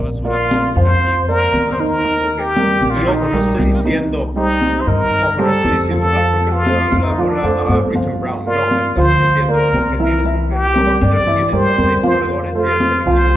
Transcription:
0.00 0.72 A#1 medium
0.24 0.67 A#3 medium
0.24 0.80 F4 medium
0.24 0.67 A#4 medium
0.24 0.67 D5 medium
0.24 high conga soft
0.51 high conga medium
0.76 1.49 F2 medium
0.76 1.18 F3 medium
0.76 1.19 F4 medium
0.76 1.28 C5 medium
0.76 1.19 F5 medium
0.76 high conga soft
1.03 high conga soft
1.28 1.70 A#3 medium
1.28 1.70 A#4 medium
1.28 1.70 D5 medium
1.28 high conga soft
1.53 2.75 D#2 medium
1.53 high conga medium
1.72 1.82 C5 medium
1.79 2.00 D#3 medium
1.79 2.00 D#4 medium
1.79 2.41 A#4 loud
1.79 2.00 D#5 medium
1.79 high conga soft
2.04 2.47 D#3 medium
2.04 2.47 D#4 medium
2.04 2.47 D#5 medium
2.04 high conga soft
2.31 high conga soft
2.39 2.92 G4 loud
2.56 2.98 G3 medium
2.56 2.99 G4 medium
2.56 2.99 A#4 medium
2.56 high conga medium
2.81 3.29 A#1 medium
2.81 high conga medium
2.91 3.09 F4 medium
3.08 3.29 D#3 medium
3.08 3.59 D#4 medium
3.08 3.29 D#4 medium
3.08 3.29 D#5 medium
3.08 high conga soft
3.32 3.56 A#1 medium
3.32 3.54 G3 medium
3.32 3.55 G4 medium
3.32 3.55 A#4 medium
3.32 high conga soft
3.58 4.80 C2 medium
3.58 3.80 G3 medium
3.58 3.80 G4 medium
3.58 3.80 A#4 medium
3.58 high conga medium
3.85 4.27 D#3 medium
3.85 4.27 D#4 medium
3.85 4.27 D#5 medium
3.85 high conga medium
4.11 high conga soft
4.36 4.78 G3 medium
4.36 4.82 D#4 medium
4.36 4.78 G4 medium
4.36 4.78 C5 medium
4.36 high conga soft
4.62 high conga medium
4.81 4.90 C5 medium
4.87 5.60 G2 medium
4.87 5.29 D#3 medium
4.87 5.29 D#4 medium
4.87 5.42 A#4 loud
4.87 5.29 D#5 medium
4.87 high conga soft
5.13 high conga soft
5.38 5.80 G3 medium
5.38 5.81 G4 medium
5.38 5.90 A4 medium
5.38 5.81 C5 medium
5.38 high conga soft
5.64 6.85 F2 medium
5.64 high conga medium
5.90 6.11 F3 medium
5.90 6.11 F4 medium
5.90 6.54 A4 medium
5.90 6.11 F5 medium
5.90 high conga soft
6.16 6.58 F3 medium
6.16 6.58 F4 medium
6.16 6.58 F5 medium
6.16 high conga soft
6.41 high conga soft
6.52 7.05 F4 medium
6.66 7.09 A3 medium
6.66 7.09 A4 medium
6.66 7.09 C5 medium
6.66 high conga medium
6.92 7.40 F2 medium
6.92 high conga medium
7.03 7.22 D#4 medium
7.18 7.39 F3 medium
7.18 7.70 D4 medium
7.18 7.39 F4 medium
7.18 7.39 F5 medium
7.18 high conga soft
7.43 7.67 F2 medium
7.43 7.65 A3 medium
7.43 7.65 A4 medium
7.43 7.65 C5 medium
7.43 high conga soft
7.69 8.90 G2 medium
7.69 7.90 A3 medium
7.69 7.90 A4 medium
7.69 7.90 C5 medium
7.69 high conga medium
7.94 8.37 F3 medium
7.94 8.37 F4 medium
7.94 8.37 F5 medium
7.94 high conga medium
8.21 high conga soft
8.46 8.88 A#3 medium
8.46 8.94 F4 medium
8.46 8.88 A#4 medium
8.46 8.89 D5 medium
8.46 high conga soft
8.71 high conga medium
8.96 9.69 D2 medium
8.96 9.39 F3 medium
8.96 9.39 F4 medium
8.96 9.52 C5 medium
8.96 9.39 F5 medium
8.96 high conga soft
9.23 high conga soft
9.48 9.90 A#3 medium
9.48 9.90 A#4 medium
9.48 10.00 A#4 medium
9.48 9.91 D5 medium
9.48 high conga soft
9.73 10.95 C2 medium
9.73 high conga medium
9.99 10.21 E3 medium
9.99 10.20 E4 medium
9.99 10.24 A#4 medium
9.99 10.21 E5 medium
9.99 high conga soft
10.25 10.67 E3 medium
10.25 10.67 E4 medium
10.25 10.67 E5 medium
10.25 high conga soft
10.50 11.05 G4 medium
10.50 high conga soft
10.76 11.18 G3 medium
10.76 11.18 G4 medium
10.76 11.18 A#4 medium
10.76 high conga medium
11.01 11.49 G2 medium
11.01 11.56 D5 medium
11.01 high conga medium
11.27 11.48 E3 medium
11.27 11.48 E4 medium
11.27 11.48 E5 medium
11.27 high conga soft
11.53 11.77 G2 medium
11.53 11.74 G3 medium
11.53 11.74 G4 medium
11.53 11.74 A#4 medium
11.53 12.05 C5 medium
11.53 high conga soft
11.78 13.00 F2 medium
11.78 11.99 G3 medium
11.78 11.99 G4 medium
11.78 12.00 A#4 medium
11.78 high conga medium
12.03 12.46 F3 medium
12.03 12.46 F4 medium
12.03 12.29 C5 medium
12.03 12.46 F5 medium
12.03 high conga medium
12.30 high conga soft
12.55 12.97 A3 medium
12.55 13.10 F4 loud
12.55 12.97 A4 medium
12.55 12.97 C5 medium
12.55 high conga soft
12.80 high conga medium
13.06 13.36 C2 medium
13.06 13.36 F3 medium
13.06 13.36 F4 medium
13.06 13.36 C5 medium
13.06 13.36 F5 medium
13.06 high conga soft
13.32 high conga soft

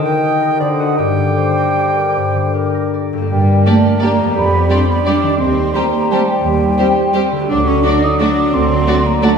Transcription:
0.00 0.62 D#3 soft
0.00 0.62 A#4 soft
0.00 0.79 D#5 soft
0.00 0.60 D#6 soft
0.05 0.99 D#4 soft
0.05 0.59 G5 medium
0.23 0.62 G4 soft
0.42 0.62 A#4 soft
0.60 0.99 D3 soft
0.60 1.00 D3 soft
0.60 0.99 C5 soft
0.60 0.68 D5 medium
0.60 1.01 D#6 soft
0.78 1.00 F#4 soft
0.78 1.00 D#5 soft
0.78 0.97 F#5 soft
0.97 2.15 G2 soft
0.97 3.13 G3 medium
0.97 1.33 A#4 soft
0.97 2.90 G5 medium
0.97 3.04 D6 soft
1.17 2.34 D3 soft
1.37 1.96 G4 soft
1.37 1.99 C5 medium
1.59 2.73 A#4 soft
1.79 2.93 D5 soft
1.97 2.53 G4 soft
1.97 2.18 A#4 soft
2.16 3.12 G2 soft
2.16 2.55 C5 soft
2.35 3.33 D3 soft
2.54 3.12 G4 soft
2.54 2.96 A#4 soft
2.74 4.37 A#4 soft
2.94 3.25 D5 soft
3.13 4.28 G2 soft
3.13 3.21 G4 soft
3.13 3.21 A4 soft
3.17 4.30 A#3 soft
3.22 4.26 G4 soft
3.26 4.31 D5 soft
3.30 3.60 G2 medium
3.30 3.64 G3 medium
3.30 5.37 G3 medium
3.30 4.37 A#4 soft
3.30 5.36 D5 soft
3.30 3.64 G5 medium
3.65 4.02 A3 soft
3.65 3.79 A#3 soft
3.65 3.74 A#3 soft
3.65 3.78 D4 soft
3.65 3.74 G4 soft
3.65 3.74 D5 soft
3.65 4.03 A5 medium
4.00 4.10 A#3 soft
4.00 4.36 A#3 medium
4.00 4.15 A#3 soft
4.00 4.14 D4 soft
4.00 4.10 G4 soft
4.00 4.08 D5 soft
4.00 4.36 A#5 medium
4.18 5.33 F2 soft
4.23 5.26 G3 soft
4.27 5.31 G4 soft
4.32 4.70 B3 medium
4.32 5.40 G4 soft
4.32 5.40 D5 soft
4.36 4.65 F2 medium
4.36 4.71 B5 medium
4.70 4.78 G3 soft
4.70 4.84 G3 soft
4.70 4.89 C4 medium
4.70 4.84 D4 soft
4.70 4.78 G4 soft
4.70 4.78 D5 soft
4.70 4.89 C6 medium
4.89 5.07 B3 soft
4.89 5.09 B5 medium
5.05 5.15 G3 soft
5.05 5.20 G3 soft
5.05 5.39 D4 medium
5.05 5.20 D4 soft
5.05 5.15 G4 soft
5.05 5.13 D5 soft
5.05 5.39 D6 medium
5.23 7.42 D#3 soft
5.27 7.44 G3 soft
5.32 7.47 G4 soft
5.37 5.74 C4 medium
5.37 7.49 C5 soft
5.37 7.46 C5 soft
5.37 5.78 C6 medium
5.41 5.69 D#2 soft
5.41 7.46 G3 medium
5.41 7.51 G4 soft
5.74 5.88 G3 soft
5.74 5.84 G3 soft
5.74 6.11 A#3 medium
5.74 5.88 C4 soft
5.74 5.83 G4 soft
5.74 5.83 C5 soft
5.74 6.13 A#5 medium
6.11 6.20 G3 soft
6.11 6.24 G3 soft
6.11 6.28 A3 medium
6.11 6.24 C4 soft
6.11 6.20 G4 soft
6.11 6.20 C5 soft
6.11 6.31 A5 medium
6.28 7.32 G3 soft
6.28 7.26 G5 medium
6.44 6.72 D#2 medium
6.78 6.91 G3 soft
6.78 6.87 G3 soft
6.78 6.92 C4 soft
6.78 6.86 G4 soft
6.78 6.86 C5 soft
7.14 7.23 G3 soft
7.14 7.28 G3 soft
7.14 7.28 C4 soft
7.14 7.22 G4 soft
7.14 7.23 C5 soft
7.32 9.37 D3 soft
7.37 9.37 A3 soft
7.41 9.37 F#4 soft
7.45 7.65 D4 medium
7.45 9.37 D5 soft
7.50 7.79 D2 medium
7.50 9.37 F#3 soft
7.50 9.37 A4 medium
7.50 9.37 D5 medium
7.50 7.69 D6 medium
7.66 7.84 C#4 medium
7.66 7.85 C#6 medium
7.84 7.98 F#3 soft
7.84 7.93 A3 soft
7.84 8.02 D4 medium
7.84 7.98 D4 soft
7.84 7.93 F#4 soft
7.84 7.94 D5 soft
7.84 8.06 D6 medium
8.02 8.20 D#4 medium
8.02 8.21 D#6 medium
8.19 8.33 F#3 soft
8.19 8.28 A3 soft
8.19 8.52 D4 medium
8.19 8.32 D4 soft
8.19 8.29 F#4 soft
8.19 8.29 D5 soft
8.19 8.56 D6 medium
8.53 8.81 D2 medium
8.53 9.05 C4 medium
8.53 9.08 C6 medium
8.86 9.00 F#3 soft
8.86 8.94 A3 soft
8.86 9.00 D4 soft
8.86 8.95 F#4 soft
8.86 8.96 D5 soft
9.04 9.22 A#3 medium
9.04 9.26 A#5 medium
9.22 9.36 F#3 soft
9.22 9.30 A3 soft
9.22 9.37 A3 medium
9.22 9.36 D4 soft
9.22 9.30 F#4 medium
9.22 9.31 D5 soft
9.22 9.37 A5 medium

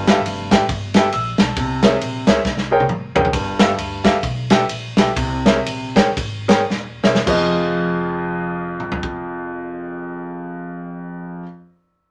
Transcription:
0.00 0.19 G1 loud
0.00 0.48 G2 medium
0.07 0.17 G4 medium
0.07 0.18 A4 medium
0.07 0.18 B4 medium
0.07 0.18 E5 medium
0.07 0.18 F5 medium
0.07 snare loud
0.07 ride medium
0.26 0.48 F1 loud
0.26 ride medium
0.51 0.67 A1 loud
0.51 0.61 G4 medium
0.51 0.61 A4 medium
0.51 0.62 B4 medium
0.51 0.62 E5 medium
0.51 0.62 G5 medium
0.51 kick medium
0.51 snare loud
0.51 ride medium
0.69 1.07 G1 loud
0.69 kick loud
0.69 ride medium
0.94 1.06 G4 medium
0.94 1.06 A4 medium
0.94 1.06 B4 medium
0.94 1.06 E5 medium
0.94 1.06 G5 loud
0.94 snare loud
0.94 ride medium
1.12 1.36 A#1 loud
1.12 1.39 E6 medium
1.12 ride medium
1.38 1.55 B1 medium
1.38 1.82 A5 medium
1.38 snare loud
1.38 ride medium
1.56 1.95 C2 loud
1.56 2.24 C3 medium
1.56 kick loud
1.56 ride medium
1.82 1.93 G#4 medium
1.82 1.93 A#4 medium
1.82 1.94 C5 medium
1.82 1.94 C#5 medium
1.82 1.94 E5 loud
1.82 snare loud
1.82 ride medium
2.01 2.24 A#1 loud
2.01 ride medium
2.27 2.43 C#2 medium
2.27 2.38 G#4 medium
2.27 2.38 A#4 medium
2.27 2.38 C5 medium
2.27 2.38 C#5 medium
2.27 2.38 E5 loud
2.27 snare loud
2.27 ride medium
2.45 2.83 C2 loud
2.45 kick loud
2.45 snare medium
2.58 snare medium
2.71 2.81 G#4 medium
2.71 2.82 A#4 medium
2.71 2.82 C5 medium
2.71 2.82 C#5 medium
2.71 2.82 G5 loud
2.80 high tom medium
2.89 3.12 F1 medium
2.89 mid tom medium
3.15 3.31 F#1 medium
3.15 3.25 G#4 medium
3.15 3.26 A#4 medium
3.15 3.26 C5 medium
3.15 3.26 C#5 medium
3.15 3.26 G5 medium
3.15 floor tom loud
3.25 floor tom medium
3.33 3.71 G1 loud
3.33 4.00 G2 medium
3.33 kick loud
3.33 ride medium
3.59 3.70 G4 medium
3.59 3.70 A4 medium
3.59 3.70 B4 medium
3.59 3.70 E5 medium
3.59 3.70 F5 medium
3.59 snare loud
3.59 ride medium
3.77 4.16 D2 medium
3.77 ride medium
4.04 4.14 G4 medium
4.04 4.15 A4 medium
4.04 4.15 B4 medium
4.04 4.15 E5 medium
4.04 4.15 F5 medium
4.04 kick medium
4.04 snare loud
4.04 ride medium
4.23 4.62 B1 loud
4.23 kick loud
4.23 ride medium
4.50 4.61 G4 medium
4.50 4.61 A4 medium
4.50 4.61 B4 medium
4.50 4.61 E5 medium
4.50 4.61 G5 loud
4.50 snare loud
4.50 ride medium
4.69 4.93 A#1 loud
4.69 ride medium
4.97 5.14 B1 medium
4.97 5.08 G4 medium
4.97 5.08 A4 medium
4.97 5.08 B4 medium
4.97 5.08 E5 medium
4.97 5.08 G5 medium
4.97 snare loud
4.97 ride medium
5.16 5.58 C2 loud
5.16 5.92 C3 medium
5.16 kick loud
5.16 ride medium
5.46 5.56 G#4 medium
5.46 5.56 A#4 medium
5.46 5.56 C5 medium
5.46 5.57 C#5 medium
5.46 5.57 E5 medium
5.46 snare loud
5.46 ride medium
5.66 6.09 A#1 medium
5.66 ride medium
5.96 6.07 G#4 medium
5.96 6.07 A#4 medium
5.96 6.07 C5 medium
5.96 6.07 C#5 medium
5.96 6.07 G5 medium
5.96 kick medium
5.96 snare loud
5.96 ride medium
6.17 6.62 G#1 medium
6.17 kick loud
6.17 ride medium
6.48 6.60 G#4 medium
6.48 6.60 A#4 medium
6.48 6.60 C5 medium
6.48 6.60 C#5 medium
6.48 6.61 G5 medium
6.48 snare loud
6.48 ride medium
6.70 6.98 D#1 medium
6.70 snare medium
7.03 7.23 E1 medium
7.03 7.16 G#4 medium
7.03 7.16 A#4 medium
7.03 7.16 C5 medium
7.03 7.16 C#5 medium
7.03 7.17 E5 medium
7.03 snare loud
7.15 snare loud
7.26 11.41 F1 loud
7.26 11.42 F2 medium
7.26 11.40 F4 medium
7.26 11.41 G#4 medium
7.26 11.43 C5 medium
7.26 11.44 D#5 loud
7.26 kick loud
7.26 crash medium
8.80 mid tom medium
8.92 floor tom medium
9.03 kick medium

